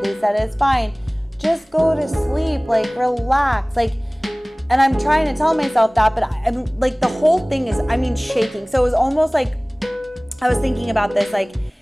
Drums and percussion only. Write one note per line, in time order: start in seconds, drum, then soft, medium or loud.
0.05 snare loud
0.05 closed hi-hat medium
0.37 kick medium
0.37 closed hi-hat medium
0.59 closed hi-hat soft
0.73 kick medium
0.73 closed hi-hat medium
0.95 closed hi-hat soft
1.07 kick medium
1.07 closed hi-hat medium
1.33 closed hi-hat soft
1.44 snare loud
1.44 closed hi-hat medium
1.67 closed hi-hat soft
1.79 closed hi-hat medium
2.01 closed hi-hat soft
2.13 kick loud
2.13 closed hi-hat medium
2.38 closed hi-hat soft
2.47 closed hi-hat medium
2.74 closed hi-hat soft
2.84 snare loud
2.84 closed hi-hat medium
3.07 closed hi-hat soft
3.17 kick medium
3.17 closed hi-hat medium
3.38 closed hi-hat soft
3.52 kick medium
3.52 closed hi-hat medium
3.74 closed hi-hat soft
3.87 kick medium
3.87 closed hi-hat medium
4.12 closed hi-hat soft
4.23 snare loud
4.23 closed hi-hat medium
4.45 snare soft
4.45 closed hi-hat soft
4.58 closed hi-hat medium
4.81 closed hi-hat soft
4.92 kick loud
4.92 closed hi-hat medium
5.17 closed hi-hat soft
5.26 closed hi-hat medium
5.53 closed hi-hat medium
5.63 snare loud
5.63 closed hi-hat medium
5.96 kick medium
5.96 closed hi-hat medium
6.17 closed hi-hat soft
6.31 kick medium
6.31 closed hi-hat medium
6.53 closed hi-hat soft
6.66 kick medium
6.66 closed hi-hat medium
6.91 closed hi-hat soft
7.03 snare loud
7.03 closed hi-hat medium
7.25 closed hi-hat soft
7.37 closed hi-hat medium
7.60 closed hi-hat soft
7.71 kick loud
7.71 closed hi-hat medium
7.96 closed hi-hat soft
8.05 closed hi-hat medium
8.32 closed hi-hat soft
8.42 snare loud
8.42 closed hi-hat medium
8.75 kick medium
8.75 closed hi-hat medium
8.96 closed hi-hat soft
9.11 closed hi-hat medium
9.32 closed hi-hat soft
9.45 kick medium
9.45 closed hi-hat medium
9.70 closed hi-hat soft
9.81 snare loud
9.81 closed hi-hat medium
10.04 closed hi-hat soft
10.16 closed hi-hat medium
10.39 closed hi-hat soft
10.50 kick loud
10.50 closed hi-hat medium
10.75 closed hi-hat soft
10.84 closed hi-hat medium
11.11 closed hi-hat medium
11.21 snare loud
11.21 closed hi-hat medium
11.54 kick medium
11.54 closed hi-hat medium